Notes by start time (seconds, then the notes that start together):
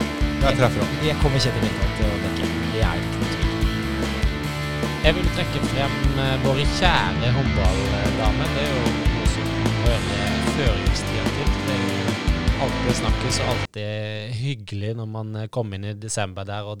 Already playing: D2
0.00 D3 A3 D4, snare, open hi-hat
0.21 D2 D3 A3 D4, kick, open hi-hat
0.41 D2 D3 A3 D4, kick, open hi-hat
0.62 D2, open hi-hat
0.82 D3 A3 D4, snare, open hi-hat
1.02 E2 D3 A3 D4, open hi-hat
1.22 A1 A2 E3 A3, kick, open hi-hat
1.42 open hi-hat
1.62 A2 E3 A3, snare, open hi-hat
1.82 A1 A2 E3 A3, kick, open hi-hat
2.02 E2 A2 E3 A3, kick, open hi-hat
2.24 open hi-hat
2.43 A2 E3 A3, snare, open hi-hat
2.63 A2 E3 A3, open hi-hat
2.82 A1 A2 E3 A3, kick, open hi-hat
3.03 open hi-hat
3.22 A2 E3 A3, snare, open hi-hat
3.42 A1 A2 E3 A3, kick, open hi-hat
3.61 A1 A2 E3, kick, open hi-hat
3.65 A3
3.83 C#2, open hi-hat
4.02 A2 E3 A3, snare, open hi-hat
4.22 D2 D3 A3, kick, open hi-hat
4.27 D4
4.43 D2 D3 A3 D4, open hi-hat
4.63 open hi-hat
4.83 D3 A3, snare, open hi-hat
4.87 D4
5.04 D2 D3 A3 D4, kick, open hi-hat
5.24 A1 D3 A3, kick, open hi-hat
5.28 D4
5.45 open hi-hat
5.63 D3 A3 D4, snare, open hi-hat
5.84 D3 A3 D4, open hi-hat
6.04 D2 D3 A3 D4, kick, open hi-hat
6.25 open hi-hat
6.45 D3 A3 D4, snare, open hi-hat
6.65 D2 D3 A3 D4, kick, open hi-hat
6.85 D2 D3 A3 D4, kick, snare
6.95 snare
7.06 D2
7.16 high tom
7.25 D3 A3 D4, mid tom
7.45 D2 D3 A3 D4, floor tom
7.56 floor tom
7.65 C2 C3 G3 C4 D4, kick, crash
7.84 C4 D4, ride
7.88 G3
8.05 C3 G3 C4 D4, snare, ride
8.25 C2 G3 C4 D4, kick, ride
8.45 D2 D3 F3 A3 D4, ride
8.65 D3 F3 A3 D4, ride
8.86 D3 F3 A3 D4, snare, ride
9.05 A1 F3 A3 D4, kick, ride
9.25 A1 A2 E3 A3 C4 E4, kick, ride
9.45 A3 C4 E4, ride
9.65 A2 E3 A3 C4 E4, snare, ride
9.86 F1 F3 A3 C4 F4, kick, crash
10.06 D2 F3 A3 C4 F4
10.26 A3 C4 F4, ride
10.30 F3
10.47 F3 A3 C4 F4, snare, ride
10.67 F1 C4 F4, kick, ride
10.71 A3
10.86 G1 G2 D3 G3 B3 D4, kick, ride
11.07 G3 B3 D4, ride
11.26 G2 D3 G3 B3, snare, ride
11.30 D4
11.47 G2 B3 D4, kick, ride
11.52 G3
11.58 snare
11.67 D3 G3 B3 D4, ride
11.88 G2 D3 G3 B3 D4, ride
12.08 D3 G3 B3, snare, ride
12.13 D4
12.28 E2 B3 D4, kick, ride
12.32 G3
12.48 A1 A2 E3 A3 C4 E4, kick, ride
12.68 A3 C4 E4, ride
12.89 A2 E3 A3 C4 E4, snare, ride
13.08 A1 A3 C4 E4, kick, ride
13.29 G1 E3 A3 C4, ride
13.33 E4
13.49 A2 E3 A3 C4 E4, ride